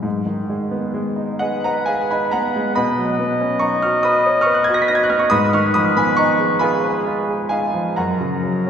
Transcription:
0.03 2.70 G#2 medium
0.26 0.62 D#3 soft
0.50 0.86 G#3 soft
0.71 1.08 B3 soft
0.94 1.31 G#3 soft
1.16 1.54 D#4 soft
1.39 1.77 G#4 medium
1.39 2.71 B4 medium
1.39 1.62 D#5 medium
1.39 1.63 F#5 medium
1.64 2.01 B4 medium
1.64 1.86 F#5 medium
1.64 1.87 A#5 medium
1.86 2.23 G#4 soft
1.86 2.08 F5 medium
1.86 2.09 G#5 medium
2.11 2.46 D#4 soft
2.11 2.31 G#5 medium
2.11 2.32 B5 medium
2.31 2.67 B3 medium
2.31 2.73 F#5 medium
2.31 2.75 A#5 medium
2.56 2.76 G#3 soft
2.75 5.28 B2 medium
2.75 5.28 D#5 medium
2.75 3.57 F#5 medium
2.75 3.61 B5 medium
2.98 3.32 F#3 soft
3.20 3.53 B3 medium
3.41 3.74 C#4 soft
3.59 3.95 D#4 medium
3.59 3.80 A#5 medium
3.59 3.81 C#6 medium
3.82 4.16 F#4 soft
3.82 4.02 C#6 medium
3.82 4.03 F6 medium
4.03 4.38 B4 soft
4.03 4.39 B5 medium
4.03 4.41 D#6 medium
4.26 4.59 C#5 medium
4.41 4.54 C#6 medium
4.41 4.55 F6 medium
4.46 4.80 B4 medium
4.54 4.65 F#6 medium
4.64 4.74 G#6 medium
4.68 5.02 F#4 medium
4.74 4.82 A#6 medium
4.82 4.89 B6 medium
4.88 5.23 D#4 medium
4.88 4.95 A#6 medium
4.95 5.03 G#6 medium
5.03 5.12 F#6 medium
5.10 5.31 B3 soft
5.10 5.20 F6 medium
5.19 5.30 C#6 medium
5.30 7.92 G#2 medium
5.30 6.66 B4 medium
5.30 5.51 B5 medium
5.30 5.52 D#6 loud
5.53 5.88 D#3 medium
5.53 5.74 C#6 medium
5.53 5.75 F6 medium
5.74 6.09 F3 medium
5.74 5.95 B5 medium
5.74 5.96 D#6 medium
5.97 6.31 B3 medium
5.97 6.17 G#5 medium
5.97 6.18 B5 medium
6.17 6.52 D#4 medium
6.17 6.58 A#5 medium
6.17 6.60 C#6 loud
6.39 6.74 G#4 medium
6.59 6.96 F4 medium
6.59 7.46 G#5 medium
6.59 7.50 B5 medium
6.64 7.69 G#4 medium
6.84 7.19 B4 medium
7.06 7.42 F4 medium
7.28 7.64 G#4 medium
7.49 7.87 D#4 soft
7.49 7.93 F5 medium
7.49 7.96 G#5 medium
7.74 7.96 F3 soft
7.96 8.69 F#2 medium
7.96 8.69 A#4 medium
7.96 8.69 F#5 medium
7.96 8.69 A#5 medium
8.21 8.57 C#3 soft
8.43 8.69 F#3 soft

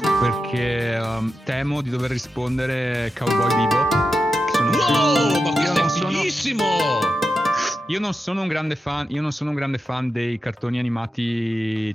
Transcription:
0.00 0.84 D3 soft
0.00 2.47 G3 soft
0.00 2.06 A4 medium
0.00 1.04 C5 medium
0.00 0.69 D5 medium
0.06 2.84 G4 medium
3.27 5.73 G3 medium
3.27 3.70 G4 medium
3.50 4.12 A4 medium
3.71 6.06 G4 medium
3.91 6.44 F4 medium
4.13 6.32 A4 medium
4.33 4.73 C5 medium
4.54 4.94 D5 medium
4.73 6.26 C5 medium
4.88 7.40 D3 soft
4.94 5.76 D5 medium
5.15 5.56 F5 medium
5.30 6.75 A5 medium
5.35 6.90 G5 medium
5.56 7.23 F5 medium
5.76 6.26 D5 medium
6.26 6.79 C5 medium
6.59 8.78 A4 medium
6.79 7.22 C5 medium
7.02 7.45 D5 medium
7.22 9.20 C5 medium
7.36 9.03 F5 soft
7.45 9.55 D5 medium

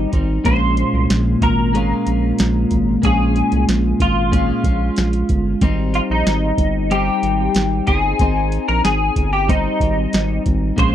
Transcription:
0.00 0.13 G3 medium
0.00 0.12 C4 medium
0.00 0.11 D#4 medium
0.12 0.39 G#1 loud
0.12 0.45 G3 soft
0.12 0.45 C4 soft
0.12 0.45 D#4 soft
0.12 kick medium
0.12 closed hi-hat medium
0.44 0.84 A#1 loud
0.44 1.72 A#2 medium
0.44 1.74 G#3 medium
0.44 1.74 C#4 medium
0.44 1.75 F4 medium
0.44 1.06 C5 loud
0.44 kick medium
0.44 closed hi-hat medium
0.77 closed hi-hat medium
0.93 1.06 C2 medium
1.10 1.35 A#1 loud
1.10 snare loud
1.10 closed hi-hat medium
1.41 1.93 G#1 medium
1.41 3.04 A#4 medium
1.41 kick medium
1.41 closed hi-hat medium
1.73 3.01 A#2 medium
1.73 3.03 G#3 medium
1.73 3.04 C#4 medium
1.73 3.04 F4 medium
1.73 closed hi-hat medium
2.07 2.32 A#1 medium
2.07 closed hi-hat medium
2.39 2.65 A#1 loud
2.39 snare loud
2.39 closed hi-hat medium
2.71 2.97 G#1 medium
2.71 kick medium
2.71 closed hi-hat medium
3.02 3.42 A#1 loud
3.02 4.30 A#2 medium
3.02 4.32 G#3 medium
3.02 4.31 C#4 medium
3.02 3.64 G#4 medium
3.02 kick medium
3.02 closed hi-hat medium
3.06 4.32 F4 medium
3.36 closed hi-hat medium
3.52 3.65 C2 medium
3.52 closed hi-hat soft
3.68 3.94 A#1 medium
3.68 snare loud
3.68 closed hi-hat medium
4.00 4.51 G#1 loud
4.00 5.26 F4 medium
4.00 kick medium
4.00 closed hi-hat medium
4.31 4.64 A#2 medium
4.31 4.64 G#3 medium
4.31 4.64 C#4 medium
4.31 4.62 F4 medium
4.31 kick medium
4.31 closed hi-hat medium
4.64 4.90 A#1 medium
4.64 5.61 G#3 soft
4.64 5.62 C#4 soft
4.64 5.61 F4 soft
4.64 kick medium
4.64 closed hi-hat medium
4.96 5.23 A#1 medium
4.96 snare loud
4.96 closed hi-hat medium
5.13 closed hi-hat soft
5.29 5.55 G1 loud
5.29 kick medium
5.29 closed hi-hat medium
5.61 6.00 G#1 loud
5.61 6.90 G3 medium
5.61 6.90 C4 loud
5.61 6.91 D#4 medium
5.61 kick medium
5.61 closed hi-hat medium
5.94 6.00 F4 medium
5.94 closed hi-hat medium
6.10 6.23 A#1 medium
6.10 6.94 D#4 medium
6.26 6.52 G#1 loud
6.26 snare loud
6.26 closed hi-hat medium
6.58 7.10 G1 medium
6.58 kick medium
6.58 closed hi-hat medium
6.91 7.87 G3 medium
6.91 7.87 C4 medium
6.91 7.85 D#4 medium
6.91 7.87 G4 loud
6.91 closed hi-hat medium
7.23 7.49 G#1 medium
7.23 closed hi-hat medium
7.55 7.81 G#1 medium
7.55 snare loud
7.55 closed hi-hat medium
7.87 8.13 G1 medium
7.87 8.20 C4 soft
7.87 8.19 D#4 soft
7.87 8.68 G#4 medium
7.87 kick medium
7.87 closed hi-hat medium
8.19 8.58 G#1 loud
8.19 9.48 C4 medium
8.19 9.50 D#4 medium
8.19 kick loud
8.19 closed hi-hat medium
8.52 closed hi-hat medium
8.68 8.81 A#1 medium
8.68 8.83 A#4 medium
8.84 9.10 G#1 medium
8.84 9.32 G#4 medium
8.84 snare loud
8.84 closed hi-hat medium
9.16 9.68 G1 medium
9.16 kick medium
9.16 closed hi-hat medium
9.33 9.48 G4 medium
9.49 10.77 G3 medium
9.49 10.78 C4 medium
9.49 10.42 D#4 medium
9.49 10.79 D#4 medium
9.49 kick medium
9.49 closed hi-hat medium
9.80 10.06 G#1 medium
9.80 kick medium
9.80 closed hi-hat medium
10.13 10.39 G#1 medium
10.13 snare loud
10.13 closed hi-hat medium
10.46 10.72 G#1 loud
10.46 kick medium
10.46 closed hi-hat medium
10.76 10.94 A#1 medium
10.76 10.94 A#2 medium
10.76 10.94 G#3 medium
10.76 10.94 C#4 medium
10.76 10.94 C5 loud
10.76 kick loud
10.76 closed hi-hat medium
10.80 10.94 F4 medium

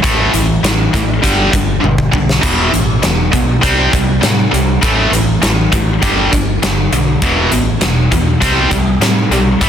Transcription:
0.03 0.26 A1 medium
0.03 0.31 A2 medium
0.03 0.31 E3 medium
0.03 0.32 A3 medium
0.03 kick loud
0.03 closed hi-hat medium
0.33 0.56 A1 medium
0.33 0.60 A2 medium
0.33 0.60 E3 medium
0.33 closed hi-hat medium
0.63 0.86 A1 medium
0.63 0.90 A2 medium
0.63 0.90 E3 medium
0.63 snare loud
0.63 closed hi-hat medium
0.93 1.16 A1 medium
0.93 1.20 A2 medium
0.93 1.20 E3 medium
0.93 kick medium
0.93 closed hi-hat medium
1.22 1.46 G1 medium
1.22 1.50 G2 medium
1.22 1.51 D3 medium
1.22 1.51 G3 medium
1.22 kick medium
1.22 closed hi-hat medium
1.52 1.76 G1 medium
1.52 1.79 G2 medium
1.52 1.79 D3 medium
1.52 kick medium
1.52 closed hi-hat medium
1.81 2.05 G1 medium
1.81 2.09 G2 medium
1.81 2.09 D3 medium
1.81 high tom medium
1.98 kick medium
2.12 2.36 B1 medium
2.12 2.39 G2 medium
2.12 2.39 D3 medium
2.12 kick medium
2.29 snare medium
2.41 2.65 E1 medium
2.41 2.70 E2 medium
2.41 2.70 B2 medium
2.41 2.71 E3 medium
2.41 kick loud
2.41 closed hi-hat medium
2.41 splash medium
2.71 2.96 A1 medium
2.71 2.99 E2 medium
2.71 2.99 B2 medium
2.71 closed hi-hat medium
3.02 3.25 E1 medium
3.02 3.29 E2 medium
3.02 3.29 B2 medium
3.02 snare loud
3.02 closed hi-hat medium
3.32 3.55 B1 medium
3.32 3.59 E2 medium
3.32 3.59 B2 medium
3.32 kick medium
3.32 closed hi-hat medium
3.61 3.85 C2 medium
3.61 3.90 C3 medium
3.61 3.90 G3 medium
3.61 3.91 C4 loud
3.61 kick medium
3.61 closed hi-hat medium
3.92 4.16 C2 medium
3.92 4.19 C3 medium
3.92 4.19 G3 medium
3.92 kick medium
3.92 closed hi-hat medium
4.21 4.45 A2 medium
4.21 4.49 C3 medium
4.21 4.49 G3 medium
4.21 snare loud
4.21 closed hi-hat medium
4.51 4.75 C2 medium
4.51 4.79 C3 medium
4.51 4.79 G3 medium
4.51 closed hi-hat medium
4.81 5.05 A1 medium
4.81 5.10 A2 medium
4.81 5.10 E3 medium
4.81 5.11 A3 loud
4.81 kick loud
4.81 closed hi-hat medium
5.11 5.34 A1 medium
5.11 5.39 A2 medium
5.11 5.39 E3 medium
5.11 closed hi-hat medium
5.42 5.65 A1 medium
5.42 5.69 A2 medium
5.42 5.69 E3 medium
5.42 snare loud
5.42 closed hi-hat medium
5.72 5.95 A1 medium
5.72 5.99 A2 medium
5.72 5.99 E3 medium
5.72 kick medium
5.72 closed hi-hat medium
6.02 6.25 G1 medium
6.02 6.30 G2 medium
6.02 6.30 D3 medium
6.02 6.31 G3 medium
6.02 kick medium
6.02 closed hi-hat medium
6.32 6.55 G1 medium
6.32 6.59 G2 medium
6.32 6.59 D3 medium
6.32 kick medium
6.32 closed hi-hat medium
6.62 6.84 G1 medium
6.62 6.89 G2 medium
6.62 6.89 D3 medium
6.62 snare loud
6.62 closed hi-hat medium
6.91 7.14 B1 medium
6.91 7.19 G2 medium
6.91 7.19 D3 medium
6.91 closed hi-hat medium
7.22 7.44 E1 loud
7.22 7.50 E2 medium
7.22 7.50 B2 loud
7.22 7.51 E3 medium
7.22 kick loud
7.22 closed hi-hat medium
7.52 7.74 A1 medium
7.52 7.79 E2 medium
7.52 7.79 B2 medium
7.52 closed hi-hat medium
7.81 8.04 E1 medium
7.81 8.08 E2 medium
7.81 8.09 B2 medium
7.81 snare loud
7.81 closed hi-hat medium
8.11 8.38 E2 medium
8.11 8.34 E2 medium
8.11 8.38 B2 medium
8.11 kick medium
8.11 closed hi-hat medium
8.41 8.64 C2 medium
8.41 8.69 C3 medium
8.41 8.69 G3 loud
8.41 8.69 C4 medium
8.41 kick medium
8.41 closed hi-hat medium
8.71 8.94 C2 medium
8.71 8.98 C3 medium
8.71 8.98 G3 medium
8.71 kick medium
8.71 closed hi-hat medium
8.99 9.22 A2 medium
8.99 9.28 C3 medium
8.99 9.28 G3 medium
8.99 snare loud
8.99 closed hi-hat medium
9.29 9.52 B1 medium
9.29 9.58 C3 medium
9.29 9.58 G3 medium
9.29 closed hi-hat medium
9.61 9.69 A1 loud
9.61 9.69 A2 medium
9.61 9.69 E3 loud
9.61 9.69 A3 loud
9.61 kick loud
9.61 closed hi-hat medium

